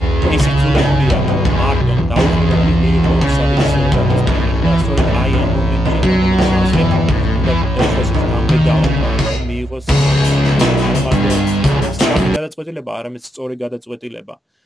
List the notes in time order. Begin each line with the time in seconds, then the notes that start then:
Already playing: E1 E2
0.22 floor tom
0.40 C#2 C#3, kick
0.75 snare, floor tom, mid tom
1.10 B1 B2, kick, mid tom
1.28 mid tom
1.45 E1 E2, kick, floor tom
1.80 B1 B2
1.98 E1 E2
2.16 E1 E2, snare, floor tom, mid tom
2.51 floor tom
3.04 floor tom
3.21 C#2 C#3, kick
3.57 snare, floor tom, mid tom
3.92 B1 B2, kick, mid tom
4.10 mid tom
4.27 A1 A2, kick, floor tom
4.62 E2 E3
4.80 A1 A2
4.98 A1 A2, kick, floor tom, mid tom
5.33 floor tom
5.86 floor tom
6.03 F#2 F#3, kick
6.39 snare, floor tom, mid tom
6.73 E2 E3, kick, mid tom
6.91 mid tom
7.09 A1 A2, kick, floor tom
7.44 E2 E3
7.62 A1 A2
7.79 A1 A2, snare, floor tom, mid tom
8.15 floor tom
8.49 D#2 D#3, kick
8.67 floor tom
8.84 C#2 C#3, kick
9.01 A1 A2
9.19 kick, crash
9.88 C#1 C#2, kick, crash
10.24 closed hi-hat
10.44 snare
10.59 B1 B2, snare, closed hi-hat
10.77 snare, closed hi-hat
10.94 C#1 C#2, closed hi-hat
11.11 G1 G2, kick, closed hi-hat
11.30 closed hi-hat
11.47 closed hi-hat
11.64 C#1 C#2, kick, closed hi-hat
11.81 muted distorted electric guitar stroke, muted fingered electric bass stroke, closed hi-hat
11.99 snare, closed hi-hat
12.15 F#1 F#2, kick, closed hi-hat